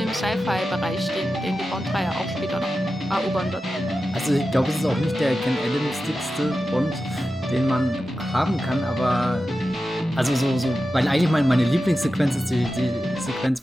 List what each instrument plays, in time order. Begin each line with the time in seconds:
0.07 distorted electric guitar D2 A2, lead electric guitar B4
0.20 distorted electric guitar B1 F#2
0.33 distorted electric guitar B1 F#2
0.46 distorted electric guitar B1 F#2
0.58 distorted electric guitar G2 D3, lead electric guitar D5
0.71 distorted electric guitar B1 F#2
0.83 distorted electric guitar B1 F#2
0.96 distorted electric guitar B1 F#2
1.09 distorted electric guitar D2 A2
1.22 distorted electric guitar B1 F#2
1.35 distorted electric guitar B1 F#2, lead electric guitar G5
1.47 distorted electric guitar B1 F#2
1.59 distorted electric guitar F#2 C#3, lead electric guitar F#5
1.72 distorted electric guitar B1 F#2
1.85 distorted electric guitar B1 F#2, lead electric guitar E5
1.98 distorted electric guitar B1 F#2
2.11 distorted electric guitar B1 F#2
2.24 distorted electric guitar B1 F#2
2.36 distorted electric guitar B1 F#2, lead electric guitar D5
2.49 distorted electric guitar B1 F#2
2.62 distorted electric guitar G2 D3
2.75 distorted electric guitar B1 F#2
2.87 distorted electric guitar B1 F#2, lead electric guitar F#5
3.01 distorted electric guitar B1 F#2
3.13 distorted electric guitar D2 A2, lead electric guitar D5
3.27 distorted electric guitar B1 F#2
3.39 distorted electric guitar B1 F#2, lead electric guitar E5
3.52 muted distorted electric guitar stroke
3.64 distorted electric guitar B1 F#2
3.77 distorted electric guitar B1 F#2
3.88 distorted electric guitar B1 F#2, lead electric guitar F#5
4.02 distorted electric guitar B1 F#2
4.14 distorted electric guitar D2 A2
4.27 distorted electric guitar B1 F#2
4.40 distorted electric guitar B1 F#2
4.46 lead electric guitar E5
4.52 distorted electric guitar B1 F#2
4.63 distorted electric guitar G2 D3, lead electric guitar F#5
4.78 distorted electric guitar B1 F#2
4.88 distorted electric guitar B1 F#2, lead electric guitar B4
5.03 distorted electric guitar B1 F#2
5.15 distorted electric guitar A2 E3 A3
5.41 distorted electric guitar B2 F#3 B3
5.57 lead electric guitar A4
5.91 distorted electric guitar G2 D3
6.03 distorted electric guitar A2 E3
6.16 distorted electric guitar B1 F#2 B2, lead electric guitar E5
6.42 distorted electric guitar B1 F#2
6.52 distorted electric guitar B1 F#2, lead electric guitar D5
6.67 distorted electric guitar B1 F#2
6.92 distorted electric guitar B1 F#2, lead electric guitar F#5
7.05 distorted electric guitar B1 F#2
7.17 distorted electric guitar B1 F#2, lead electric guitar E5
7.43 distorted electric guitar B1 F#2, lead electric guitar D5
7.56 distorted electric guitar B1 F#2
7.69 distorted electric guitar B1 F#2
7.94 distorted electric guitar B1 F#2
8.08 distorted electric guitar B1 F#2
8.20 distorted electric guitar B1 F#2, lead electric guitar F#5
8.46 distorted electric guitar B1 F#2
8.59 distorted electric guitar B1 F#2, lead electric guitar E5
8.71 distorted electric guitar B1 F#2, lead electric guitar D5
8.97 distorted electric guitar B1 F#2
9.10 distorted electric guitar B1 F#2, lead electric guitar C5
9.22 distorted electric guitar B1 F#2, lead electric guitar B4
9.48 distorted electric guitar B1 F#2, lead electric guitar A4
9.60 distorted electric guitar B1 F#2
9.73 distorted electric guitar A2 E3 A3
9.99 distorted electric guitar A2 E3
10.12 distorted electric guitar A2 E3
10.24 distorted electric guitar B1 F#2 B2, lead electric guitar E5
10.49 distorted electric guitar B1 F#2
10.62 distorted electric guitar B1 F#2, lead electric guitar D5
10.75 distorted electric guitar B1 F#2
11.01 distorted electric guitar B1 F#2, lead electric guitar F#5
11.14 distorted electric guitar B1 F#2
11.26 distorted electric guitar B1 F#2, lead electric guitar E5
11.52 distorted electric guitar B1 F#2, lead electric guitar D5
11.64 distorted electric guitar B1 F#2
11.77 distorted electric guitar B1 F#2
12.03 distorted electric guitar B1 F#2
12.15 distorted electric guitar B1 F#2
12.27 distorted electric guitar B1 F#2, lead electric guitar F#5
12.53 distorted electric guitar B1 F#2
12.65 distorted electric guitar B1 F#2, lead electric guitar E5
12.77 distorted electric guitar B1 F#2, lead electric guitar D5
13.03 distorted electric guitar B1 F#2
13.15 distorted electric guitar B1 F#2, lead electric guitar C5
13.27 distorted electric guitar A2 E3 A3, lead electric guitar B4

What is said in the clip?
dem Sci-Fi-Bereich, den, den die Bond-Reihe auch später noch erobern wird. Also ich glaube, es ist auch nicht der Ken Adams-dickste Bond, den man haben kann, aber also so, so, weil eigentlich meine, meine Lieblingssequenz ist die, die Sequenz,